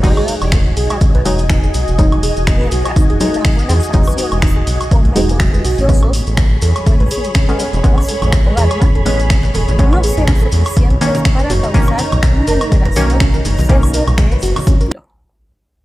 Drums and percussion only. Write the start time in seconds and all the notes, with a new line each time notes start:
0.04 kick, closed hi-hat, crash, cabasa
0.17 closed hi-hat, high woodblock
0.28 open hi-hat, cabasa
0.41 closed hi-hat, cabasa, high woodblock
0.52 finger snap, kick, closed hi-hat, cabasa
0.77 open hi-hat, cabasa
0.90 closed hi-hat, cabasa, high woodblock
1.01 kick, closed hi-hat, cabasa
1.15 closed hi-hat
1.25 open hi-hat, cabasa
1.38 closed hi-hat, cabasa
1.50 finger snap, kick, closed hi-hat, cabasa
1.64 cabasa
1.74 open hi-hat, cabasa
1.88 closed hi-hat, cabasa
1.99 kick, closed hi-hat, cabasa
2.12 closed hi-hat, high woodblock
2.23 open hi-hat, cabasa
2.37 closed hi-hat, cabasa
2.47 finger snap, kick, closed hi-hat, cabasa
2.71 open hi-hat, cabasa
2.85 closed hi-hat, cabasa, high woodblock
2.96 kick, closed hi-hat, cabasa
3.10 closed hi-hat
3.20 open hi-hat, cabasa
3.34 closed hi-hat, cabasa
3.45 finger snap, kick, closed hi-hat, cabasa
3.59 cabasa
3.69 open hi-hat, cabasa
3.83 closed hi-hat, cabasa
3.93 kick, closed hi-hat, cabasa
4.08 closed hi-hat, high woodblock
4.18 open hi-hat, cabasa
4.32 closed hi-hat, cabasa, high woodblock
4.42 finger snap, kick, closed hi-hat, cabasa
4.67 open hi-hat, cabasa
4.81 closed hi-hat, cabasa, high woodblock
4.91 kick, closed hi-hat, cabasa
5.05 closed hi-hat
5.16 open hi-hat, cabasa
5.29 closed hi-hat, cabasa
5.40 finger snap, kick, closed hi-hat, cabasa
5.54 cabasa
5.65 open hi-hat, cabasa
5.78 closed hi-hat, cabasa
5.89 kick, closed hi-hat, cabasa
6.03 closed hi-hat, high woodblock
6.13 open hi-hat, cabasa
6.27 closed hi-hat, cabasa
6.37 finger snap, kick, closed hi-hat, cabasa
6.62 open hi-hat, cabasa
6.76 closed hi-hat, cabasa, high woodblock
6.86 kick, closed hi-hat, cabasa
7.00 closed hi-hat
7.11 open hi-hat, cabasa
7.24 closed hi-hat, cabasa
7.35 finger snap, kick, closed hi-hat, cabasa
7.49 closed hi-hat, cabasa
7.59 open hi-hat, cabasa
7.73 closed hi-hat, cabasa
7.84 kick, closed hi-hat, cabasa
7.98 closed hi-hat, high woodblock
8.08 open hi-hat, cabasa
8.22 closed hi-hat, muted conga, high conga, low conga, cabasa, high woodblock
8.32 finger snap, kick, closed hi-hat, cabasa
8.57 open hi-hat, muted conga, cabasa
8.71 closed hi-hat, cabasa, high woodblock
8.82 kick, closed hi-hat, cabasa
8.95 closed hi-hat
9.05 open hi-hat, muted conga, cabasa
9.20 closed hi-hat, cabasa
9.30 finger snap, kick, closed hi-hat, cabasa
9.43 muted conga, cabasa
9.54 open hi-hat, high conga, low conga, cabasa
9.68 closed hi-hat, high conga, cabasa
9.79 kick, closed hi-hat, cabasa
9.92 closed hi-hat, muted conga, high woodblock
10.03 open hi-hat, cabasa
10.17 closed hi-hat, high conga, low conga, cabasa
10.28 finger snap, kick, closed hi-hat, muted conga, cabasa
10.52 open hi-hat, cabasa
10.66 closed hi-hat, cabasa, high woodblock
10.77 kick, closed hi-hat, muted conga, cabasa
10.90 closed hi-hat
11.01 open hi-hat, cabasa
11.15 closed hi-hat, muted conga, high conga, cabasa
11.25 finger snap, kick, closed hi-hat, cabasa
11.39 high conga, cabasa
11.50 open hi-hat, low conga, cabasa
11.63 closed hi-hat, muted conga, cabasa
11.74 kick, closed hi-hat, cabasa
11.88 closed hi-hat, high woodblock
11.98 open hi-hat, muted conga, cabasa
12.12 closed hi-hat, high conga, low conga, cabasa, high woodblock
12.23 finger snap, kick, closed hi-hat, cabasa
12.47 open hi-hat, muted conga, cabasa
12.61 closed hi-hat, cabasa, high woodblock
12.72 kick, closed hi-hat, cabasa
12.85 closed hi-hat, muted conga
12.96 open hi-hat, cabasa
13.10 closed hi-hat, cabasa
13.20 finger snap, kick, closed hi-hat, cabasa
13.34 muted conga, cabasa
13.45 open hi-hat, high conga, low conga, cabasa
13.59 closed hi-hat, high conga, cabasa
13.69 kick, closed hi-hat, muted conga, cabasa
13.83 closed hi-hat, high woodblock
13.94 open hi-hat, cabasa
14.07 closed hi-hat, high conga, low conga, cabasa, high woodblock
14.18 finger snap, kick, closed hi-hat, muted conga, cabasa
14.32 closed hi-hat, cabasa
14.42 open hi-hat, cabasa
14.56 closed hi-hat, muted conga, cabasa, high woodblock
14.67 kick, closed hi-hat, cabasa
14.81 closed hi-hat, cabasa